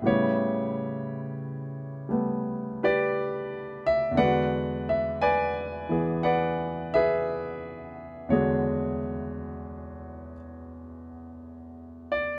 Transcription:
grand piano
0.02 A2 G3 B3
0.06 C#3 E4 G4 C#5
2.09 G3 A3 B3
2.83 G4 B4 D5
3.87 E5
4.11 E2 D3
4.17 G#3 B4 D5 F#5
4.22 F#4
4.89 E5
5.22 B4 D5 G#5
5.89 E3 B3 G#4
6.23 B4 D5 F#5
6.94 G#4 B4 E5
8.29 E2 D3 G#3 F#4 C#5
8.33 G#4
12.12 D5

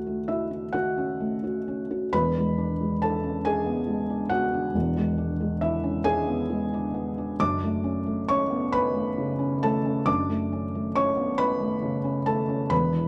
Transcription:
felt piano
Already playing: D2 A3 F#4 F#5
0.07 A3
0.28 E4 F#4 E5
0.51 E4
0.73 F#4 F#5
0.98 C#4
1.20 A3
1.44 F#4
1.68 C#4
1.91 F#4
2.13 E1 E2 B4 B5
2.38 G#3
2.58 D4
2.81 G#3
3.02 D4 A4 A5
3.23 C#4
3.45 D4 G#4 G#5
3.66 B3
3.87 G#3
4.10 D4
4.30 B3 F#4 F#5
4.53 D4
4.74 E1 E2
4.96 G#3
5.18 D4
5.41 G#3
5.61 D4 E4 E5
5.83 C#4
6.04 D4 G#4 G#5
6.27 B3
6.50 G#3
6.74 D4
6.94 B3
7.18 D4
7.40 F#1 F#2 D4 D6
7.64 A3
7.84 C#4
8.06 A3
8.29 C#4 C#5 C#6
8.50 B3
8.72 C#4 B4 B5
8.94 A3
9.18 C#3
9.39 C#4
9.63 A3 A4 A5
9.85 C#4
10.06 F#1 F#2 D4 D6
10.29 A3
10.52 C#4
10.75 A3
10.96 C#4 C#5 C#6
11.17 B3
11.38 C#4 B4 B5
11.61 A3
11.82 C#3
12.04 C#4
12.26 A3 A4 A5
12.49 C#4
12.70 E1 E2 B4 B5
12.93 E3

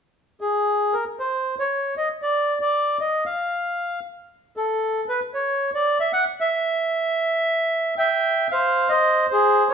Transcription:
bandoneon
0.41 G#4
0.93 A#4
1.19 C5
1.59 C#5
1.97 D#5
2.22 D5
2.61 D5
3.00 D#5
3.26 F5
4.57 A4
5.09 B4
5.34 C#5
5.74 D5
6.00 E5
6.13 F#5
6.41 E5
7.98 E5 G5
8.51 C5 F5
8.89 C5 D#5
9.30 G#4 C5
9.69 C#5

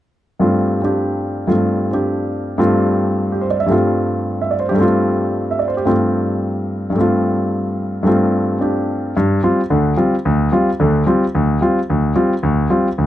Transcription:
grand piano
0.40 G2 G3 A3 C4 F4
0.82 C4 D4 G4
1.47 G2 G3 A3 C4 F4
1.91 C4 D4 G4
2.58 G2 G3 A3 C4 F4
3.32 G4
3.41 C5
3.50 D5
3.60 E5
3.66 G2 G3 A3
3.71 C4 F4
4.42 E5
4.51 D5
4.60 C5
4.69 G2 G4
4.74 G3 A3
4.79 C4 F4
5.51 E5
5.59 D5
5.68 C5
5.77 G4
5.85 G2 G3 A3 C4 F4
6.90 G2 G3
6.96 A3 C4
7.01 F4
8.03 G2 G3 A3
8.07 C4 F4
8.59 C4 D4 G4
9.17 G2
9.43 G3 C4 F4
9.70 D2 D3
9.97 G3 C4 F4
10.25 D2
10.52 G3 C4 F4
10.80 D2 D3
11.06 G3 C4 F4
11.35 D2
11.61 G3 C4 F4
11.90 D2
12.15 G3 C4 F4
12.43 D2
12.70 G3 C4 F4
12.98 D2

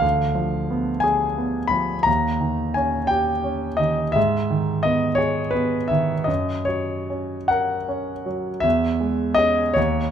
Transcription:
grand piano
0.00 D2 F5
0.35 F3
0.71 B3
1.00 G#4 G#5
1.38 B3
1.68 F3 B5
2.03 D#2 A#5
2.41 D#3
2.74 C#4 G#5
3.07 G4 G5
3.44 C#4
3.77 D#3 D#5
4.12 G#2 E5
4.50 D#3
4.83 B3 D#5
5.15 G#4 C#5
5.51 B3 B4
5.88 D#3 E5
6.24 F#2 D#5
6.65 F#3 C#5
7.10 C#4
7.48 A#4 F#5
7.88 C#4
8.26 F#3
8.60 E2 E5
9.01 G#3
9.35 C#4 G#4 D#5
9.74 D#2 C#5

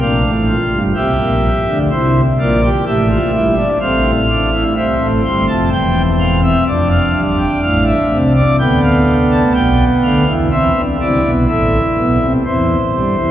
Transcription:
pipe organ
0.01 A#1 A#2 D4 F5
0.25 A1 A2
0.48 F4
0.72 G1 G2
0.95 C2 C3 G4 E5
1.19 A#1 A#2
1.68 D2 D3
1.91 C2 C3 E4 C5
2.40 A#1 A#2 F4 D5
2.64 G4
2.87 A1 A2 G4 E5
3.11 F4
3.34 G1 G2 E4
3.58 D4
3.81 A1 A2 C4 F5
4.29 D4
4.53 E4
4.77 C2 C3 C4 E5
5.00 A1 A2
5.25 G1 G2 C6
5.48 F1 F2 A5
5.72 E1 E2 G5
6.20 F5
6.44 E5
6.68 F1 F2 D4 D5
6.92 F5
7.16 G1 G2
7.39 G5
7.63 A1 A2 F5
7.87 E5
8.12 C2 C3
8.36 D5
8.60 D2 D3 B3 G5
8.84 F5
9.32 A5
9.55 B1 B2 G5
10.03 D2 D3 F5
10.27 E2 E3
10.51 E2 E3 C4 E5
10.76 D2 D3
11.01 C2 C3 E4 D5
11.25 B1 B2
11.48 A1 A2 E5
11.97 B1 B2
12.21 C2 C3
12.45 E2 E3 C5
12.95 G2 G3
13.19 E2 E3

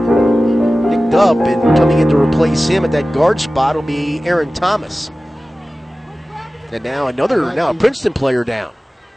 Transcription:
upright piano
Already playing: A#1 A#2 A#3 D4 D#4 G4 G#4 C5
0.07 A#3 D4 G4 G#4 B4
0.17 C5
0.60 F4 D5
0.84 G#4 F5
1.12 A#4 G5
1.40 C5 G#5
1.63 A#3 D#4
1.68 D#2 F4 G4
1.75 C5

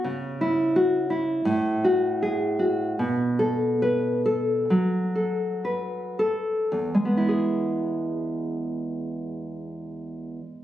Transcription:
nylon-string guitar
0.04 C#3
0.41 E4
0.76 F#4
1.10 E4
1.45 A2
1.84 F#4
2.22 G#4
2.59 F#4
2.99 B2
3.39 A4
3.82 B4
4.26 A4
4.70 F#3
5.15 A4
5.65 B4
6.19 A4
6.72 E2
6.95 G#3
7.05 B3
7.17 E4
7.28 G#4

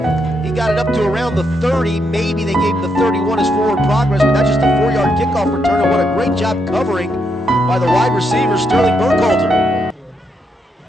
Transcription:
grand piano
0.04 D#2 F#5
0.47 F#4
0.67 D#5
0.87 B3 F#4 B4
1.32 E2
1.72 E4 G#4
2.15 G#3 E4 G#4
2.54 F#2 B5
2.95 C#4 F#4 A5
3.38 A3 C#4 F#4 G#5
3.77 C#2 F#5
4.20 A3 C#4 F#4 D#5
4.41 E5
4.63 A3 C#4 F#4 F#5
5.04 F2 G#5
5.45 C#4 G#4
5.64 F5
5.84 F3 C#4 G#4 C#5
6.26 F#2
6.67 E4 F#4
7.10 A3 E4 F#4
7.48 B2 B5
7.87 D#4 F#4 A5
8.31 A3 D#4 F#4 G#5
8.71 F#2 F#5
8.78 E5
8.83 F#5
9.10 A3 D#4 F#4 D#5
9.30 E5
9.50 A3 D#4 F#4 F#5

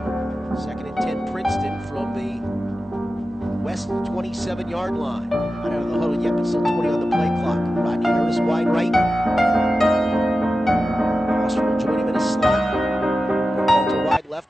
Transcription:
grand piano
Already playing: D1 D2 D5
0.05 A3 C4 F#4
0.51 D1 D2
0.97 A3 C4 F#4 F#5
1.45 G1 G2 G5
1.95 G3 A#3 G4
2.43 G1 G2
2.92 G3 A#3 G4
3.41 G1 G2
3.89 G3 A#3 G4
4.38 G1 G2
4.86 G3 A#3 G4
5.31 A#1 D5
5.64 F3 A#3 D4
5.93 F3 A#3 D4
6.24 F3 A#3 D4
6.53 F3 A#3 D4
6.65 A5
6.83 F3 A#3 D4
7.12 F2 G5
7.46 F3 A#3 D4
7.76 F3 A#3 D4
8.05 F3 A#3 D4 F5
8.36 F3 A#3 D4
8.65 F3 A#3 D4
8.93 A#1 F#5
9.25 A3 C4 D#4
9.38 F5
9.54 A3 C4 D#4
9.80 A3 C4 D#4 D#5
10.12 A3 C4 D#4
10.41 A3 C4 D#4
10.67 A#1 F#5
10.99 A3 C4 D#4
11.28 A3 C4 D#4
11.57 A3 C4 D#4
11.86 A3 C4 D#4
12.14 A3 C4 D#4
12.42 C2 D#5
12.72 G3 C4 D#4
13.02 G3 C4 D#4
13.29 G3 C4 D#4
13.57 G3 C4 D#4
13.68 A#5
13.86 G3 C4 D#4
14.11 C2 A5

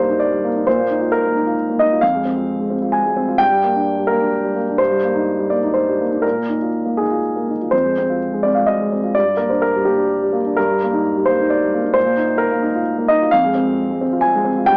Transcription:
grand piano
Already playing: G2 G3 A#3 D#4 A#4 C5
0.10 D#4
0.20 D5
0.33 G3
0.44 A#3
0.56 D#4
0.67 A#2 C5
0.80 A#3
0.90 D#4
1.01 F4
1.12 A#4
1.24 A#3
1.36 D#4
1.46 F4
1.70 A#3
1.79 D#4 D#5
1.92 F4
2.01 F2 F5
2.14 G#3
2.25 C4
2.37 F4
2.59 G#3
2.70 C4
2.82 F4
2.92 G#5
3.05 G#3
3.17 C4
3.28 F4
3.38 G2 G5
3.52 G3
3.64 A#3
3.76 D4
3.98 G3
4.07 A#3 A#4
4.20 D4
4.44 G3
4.56 A#3
4.69 D4
4.78 G2 C5
4.91 G3
5.03 A#3
5.14 D#4
5.39 G3
5.50 A#3 D5
5.63 D#4
5.74 C5
5.88 G3
6.01 A#3
6.11 D#4
6.22 A#2 A#4
6.35 A#3
6.49 D#4
6.62 F4
6.86 A#3
6.97 D#4 G#4
7.11 F4
7.36 A#3
7.48 D#4
7.62 F4
7.71 F2 C5
7.84 G#3
7.98 C4
8.10 F4
8.33 G#3
8.43 C4 D5
8.55 F4 F5
8.66 D#5
8.80 G#3
8.92 C4
9.03 F4
9.15 G2 D5
9.28 G3
9.37 A#3 A#4
9.50 D4 C5
9.62 A#4
9.76 G3
9.85 A#3 G4
9.97 D4
10.22 G3
10.33 A#3
10.46 D4
10.57 G2 A#4
10.71 G3
10.83 A#3
10.93 D#4
11.17 G3
11.26 A#3 C5
11.40 D#4
11.50 D5
11.64 G3
11.74 A#3
11.84 D#4
11.94 A#2 C5
12.06 A#3
12.17 D#4
12.28 F4
12.38 A#4
12.51 A#3
12.62 D#4
12.75 F4
12.98 A#3
13.08 D#4 D#5
13.22 F4
13.31 F2 F5
13.44 G#3
13.55 C4
13.68 F4
13.90 G#3
14.01 C4
14.13 F4
14.21 G#5
14.35 G#3
14.45 C4
14.58 F4
14.66 G2 G5

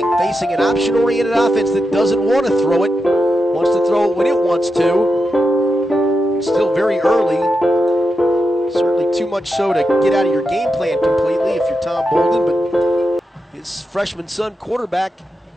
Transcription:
tine electric piano
Already playing: F4 A4
0.03 A5 C6
0.12 F5 A5
0.21 E5 G5
0.42 D5 F5
0.58 D4 G4 B4
1.35 D4 G4 B4
1.92 D4 G4 A#4
1.99 B4
2.49 D4 G4 B4
3.05 F4 G4 C5
3.12 A4
3.62 F4 A4 C5
4.18 F4 A4 C5
4.76 F4 A4 B4
4.84 C5
5.33 D4 G4 C5
5.90 D4 G4 D5
6.47 E4 A4 B4
6.55 C5
6.84 E5
7.04 E4 A4 C5 G5
7.42 A5
7.62 F4 A4 C5
8.19 F4 A4 B4
8.75 F4 A4 C5
9.52 E5 G5
9.70 D5 F5
9.79 A4 C5
9.89 D4 G4 C5
10.46 D5 F5
10.65 C5 E5
10.82 B4 D5
10.92 A4 C5
11.02 E4 A4 C5
11.40 C5 E5
11.50 B4 D5
11.60 C5 E5
11.97 E5 G5
12.06 A5
12.15 F4 A4 C5
12.73 F4 A4 C5

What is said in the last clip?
facing an option oriented offense that doesn't want to throw it, wants to throw it when it wants to. It's still very early. Certainly too much so to get out of your game plan completely if you're Tom Bolden, but his freshman son quarterback